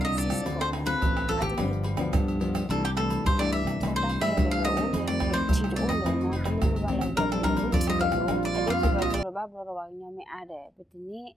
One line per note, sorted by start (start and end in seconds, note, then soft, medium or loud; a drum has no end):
0.00 0.38 C2 medium
0.00 0.43 D3 medium
0.00 0.28 D4 medium
0.00 0.28 F4 medium
0.00 0.28 A#4 medium
0.00 0.04 F5 medium
0.05 0.18 D#5 medium
0.05 pandeiro soft
0.05 high agogo medium
0.05 shaker soft
0.17 0.61 D5 medium
0.17 pandeiro medium
0.17 high agogo medium
0.30 0.83 C4 medium
0.30 0.83 F4 medium
0.30 0.83 A4 medium
0.30 pandeiro medium
0.30 tamborim medium
0.30 high agogo medium
0.30 shaker medium
0.46 0.94 D2 medium
0.46 0.99 D3 medium
0.46 pandeiro medium
0.46 low agogo medium
0.46 shaker medium
0.46 surdo medium
0.61 0.68 C5 medium
0.61 pandeiro soft
0.61 tamborim medium
0.61 shaker soft
0.73 pandeiro medium
0.73 tamborim medium
0.73 low agogo medium
0.86 1.24 C4 medium
0.86 1.25 F4 medium
0.86 1.25 A4 medium
0.86 1.31 B4 medium
0.86 pandeiro medium
0.86 low agogo medium
0.86 shaker medium
1.02 1.38 A1 medium
1.02 1.55 A2 medium
1.02 pandeiro medium
1.02 high agogo medium
1.02 shaker medium
1.02 surdo loud
1.17 pandeiro soft
1.17 tamborim medium
1.17 high agogo medium
1.17 shaker soft
1.28 1.53 C4 medium
1.28 1.53 F4 medium
1.28 1.42 A4 medium
1.28 1.53 A4 medium
1.28 pandeiro medium
1.28 high agogo medium
1.28 shaker medium
1.42 1.55 G#1 medium
1.42 2.37 G4 medium
1.42 pandeiro medium
1.42 tamborim medium
1.42 shaker medium
1.58 1.94 G1 loud
1.58 2.11 G2 medium
1.58 1.95 F3 medium
1.58 1.96 B3 medium
1.58 1.96 D4 medium
1.58 pandeiro medium
1.58 tamborim medium
1.58 low agogo medium
1.58 shaker medium
1.58 surdo medium
1.73 pandeiro soft
1.73 shaker soft
1.84 pandeiro medium
1.84 low agogo medium
1.97 2.10 D2 medium
1.97 2.37 F3 medium
1.97 2.37 B3 medium
1.97 2.37 D4 medium
1.97 pandeiro medium
1.97 tamborim medium
1.97 low agogo medium
1.97 shaker medium
2.13 2.61 G2 medium
2.13 2.67 D3 medium
2.13 pandeiro medium
2.13 tamborim medium
2.13 high agogo medium
2.13 shaker medium
2.13 surdo loud
2.28 pandeiro soft
2.28 high agogo medium
2.28 shaker soft
2.40 2.64 F3 medium
2.40 2.64 B3 medium
2.40 2.65 D4 medium
2.40 pandeiro medium
2.40 high agogo medium
2.55 pandeiro medium
2.55 tamborim medium
2.55 high agogo medium
2.55 shaker medium
2.69 3.17 C2 loud
2.69 3.23 C3 medium
2.69 2.86 E3 medium
2.69 2.86 A3 medium
2.69 2.86 D4 medium
2.69 2.83 A4 medium
2.69 pandeiro medium
2.69 low agogo medium
2.69 shaker medium
2.69 surdo medium
2.85 2.90 G4 medium
2.85 pandeiro soft
2.85 tamborim medium
2.85 shaker soft
2.96 3.23 E3 medium
2.96 3.23 A3 medium
2.96 3.23 D4 medium
2.96 3.23 A4 medium
2.96 pandeiro medium
2.96 tamborim medium
2.96 low agogo medium
3.10 pandeiro medium
3.10 low agogo medium
3.10 shaker medium
3.24 3.60 G2 medium
3.24 3.79 G2 medium
3.24 3.40 C5 loud
3.24 pandeiro medium
3.24 high agogo medium
3.24 shaker medium
3.24 surdo loud
3.39 3.77 E3 medium
3.39 3.77 A3 medium
3.39 3.78 D4 medium
3.39 3.52 D5 loud
3.39 pandeiro soft
3.39 tamborim medium
3.39 high agogo medium
3.39 shaker soft
3.52 3.92 E5 loud
3.52 pandeiro medium
3.52 high agogo medium
3.65 3.78 C2 medium
3.65 pandeiro medium
3.65 tamborim medium
3.65 shaker medium
3.80 4.16 C2 loud
3.80 4.34 C3 medium
3.80 4.19 E3 medium
3.80 4.19 A3 medium
3.80 4.19 D4 medium
3.80 pandeiro medium
3.80 tamborim medium
3.80 low agogo medium
3.80 shaker medium
3.80 surdo medium
3.96 4.22 C5 medium
3.96 pandeiro soft
3.96 shaker soft
4.09 pandeiro medium
4.09 low agogo medium
4.21 4.34 G2 medium
4.21 4.32 E3 medium
4.21 4.32 A3 medium
4.21 4.32 D4 medium
4.21 4.51 E5 loud
4.21 pandeiro medium
4.21 tamborim medium
4.21 low agogo medium
4.21 shaker medium
4.37 4.84 G2 medium
4.37 4.90 G2 medium
4.37 4.61 E3 medium
4.37 4.61 A3 medium
4.37 4.61 D4 medium
4.37 pandeiro medium
4.37 tamborim medium
4.37 high agogo medium
4.37 shaker medium
4.37 surdo loud
4.51 4.64 F5 loud
4.51 pandeiro soft
4.51 high agogo medium
4.51 shaker soft
4.64 4.73 E3 medium
4.64 4.73 A3 medium
4.64 4.74 D4 medium
4.64 5.07 D#5 loud
4.64 pandeiro medium
4.64 high agogo medium
4.64 shaker medium
4.77 5.07 D#3 medium
4.77 5.07 A3 medium
4.77 5.08 C4 medium
4.77 pandeiro medium
4.77 tamborim medium
4.77 high agogo medium
4.77 shaker medium
4.93 5.40 F2 loud
4.93 5.47 F2 medium
4.93 pandeiro medium
4.93 low agogo medium
4.93 shaker medium
4.93 surdo medium
5.07 5.31 D#3 medium
5.07 5.31 A3 medium
5.07 5.31 C4 medium
5.07 5.36 D5 medium
5.07 pandeiro soft
5.07 tamborim medium
5.07 shaker soft
5.20 pandeiro medium
5.20 tamborim medium
5.20 low agogo medium
5.20 surdo medium
5.33 5.72 D#3 medium
5.33 5.72 A3 medium
5.33 5.72 C4 medium
5.33 5.77 C5 medium
5.33 pandeiro medium
5.33 low agogo medium
5.33 shaker medium
5.48 5.84 C2 medium
5.48 6.02 C3 medium
5.48 pandeiro medium
5.48 high agogo medium
5.48 shaker medium
5.48 surdo loud
5.64 pandeiro soft
5.64 tamborim medium
5.64 high agogo medium
5.64 shaker soft
5.76 5.93 D#3 medium
5.76 5.93 A3 medium
5.76 5.94 C4 medium
5.76 5.88 D5 medium
5.76 pandeiro medium
5.76 high agogo medium
5.88 6.01 F2 medium
5.88 6.84 D#5 medium
5.88 pandeiro medium
5.88 tamborim medium
5.88 shaker medium
6.04 6.28 F2 loud
6.04 6.58 F2 medium
6.04 6.43 D#3 medium
6.04 6.43 A3 medium
6.04 6.43 C4 medium
6.04 pandeiro medium
6.04 tamborim medium
6.04 low agogo medium
6.04 shaker medium
6.04 surdo medium
6.21 pandeiro soft
6.21 shaker soft
6.32 6.57 F1 medium
6.32 pandeiro medium
6.32 low agogo medium
6.45 6.84 D#3 medium
6.45 6.84 A3 medium
6.45 6.84 C4 medium
6.45 pandeiro medium
6.45 tamborim medium
6.45 low agogo medium
6.45 shaker medium
6.61 6.86 G1 medium
6.61 7.15 C3 medium
6.61 pandeiro medium
6.61 tamborim medium
6.61 high agogo medium
6.61 shaker medium
6.61 surdo loud
6.76 pandeiro soft
6.76 high agogo medium
6.76 shaker soft
6.88 7.13 A1 medium
6.88 7.06 D#3 medium
6.88 7.07 A3 medium
6.88 7.07 C4 medium
6.88 pandeiro medium
6.88 high agogo medium
7.01 pandeiro medium
7.01 tamborim medium
7.01 high agogo medium
7.01 shaker medium
7.17 7.65 A#1 loud
7.17 7.70 A#2 medium
7.17 7.25 G3 medium
7.17 7.25 C4 medium
7.17 7.74 D4 medium
7.17 7.26 D4 medium
7.17 7.31 A#4 medium
7.17 pandeiro medium
7.17 low agogo medium
7.17 shaker medium
7.17 surdo medium
7.32 7.41 G3 medium
7.32 7.41 C4 medium
7.32 7.41 D4 medium
7.32 7.43 A4 medium
7.32 pandeiro soft
7.32 tamborim medium
7.32 shaker soft
7.43 7.68 G3 medium
7.43 7.68 C4 medium
7.43 7.68 D4 medium
7.43 7.70 A#4 medium
7.43 pandeiro medium
7.43 tamborim medium
7.43 low agogo medium
7.43 surdo medium
7.57 pandeiro medium
7.57 low agogo medium
7.57 shaker medium
7.72 8.08 F2 medium
7.72 8.26 F3 medium
7.72 7.81 G3 medium
7.72 7.81 C4 medium
7.72 7.81 D4 medium
7.72 9.23 F4 loud
7.72 7.86 D5 loud
7.72 pandeiro medium
7.72 high agogo medium
7.72 shaker medium
7.72 surdo loud
7.87 8.24 G3 medium
7.87 8.25 C4 medium
7.87 8.25 D4 medium
7.87 8.00 D#5 loud
7.87 pandeiro soft
7.87 tamborim medium
7.87 high agogo medium
7.87 shaker soft
7.99 8.44 F5 loud
7.99 pandeiro medium
7.99 high agogo medium
8.12 8.26 A#1 medium
8.12 pandeiro medium
8.12 tamborim medium
8.12 shaker medium
8.28 8.65 A#1 loud
8.28 8.81 A#2 medium
8.28 8.80 G3 medium
8.28 8.80 C4 medium
8.28 8.80 D4 medium
8.28 pandeiro medium
8.28 tamborim medium
8.28 low agogo medium
8.28 shaker medium
8.28 surdo medium
8.43 8.70 D5 loud
8.43 pandeiro soft
8.43 shaker soft
8.54 pandeiro medium
8.54 low agogo medium
8.67 8.82 F2 medium
8.67 8.99 F5 loud
8.67 pandeiro medium
8.67 tamborim medium
8.67 low agogo medium
8.67 shaker medium
8.83 9.23 A#1 medium
8.83 9.23 F3 medium
8.83 9.22 G3 medium
8.83 9.22 C4 medium
8.83 9.22 D4 medium
8.83 pandeiro medium
8.83 tamborim medium
8.83 high agogo medium
8.83 shaker medium
8.83 surdo loud
8.99 9.13 D#5 medium
8.99 pandeiro soft
8.99 high agogo medium
8.99 shaker soft
9.10 9.23 D5 medium
9.10 pandeiro medium
9.10 high agogo medium
9.10 shaker medium